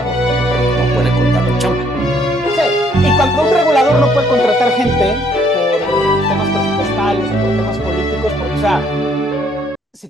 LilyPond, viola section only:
\new Staff \with { instrumentName = "Viola section" } { \time 4/4 \key b \minor \tempo 4 = 124 b'4 fis'4 d'4 fis'4 | eis'4 gis'4 fis'4 a'4 | b'2. a'4 | g'4 e'4 fis'4 g'4 |
a'4 fis'4 a'4 cis''4 | }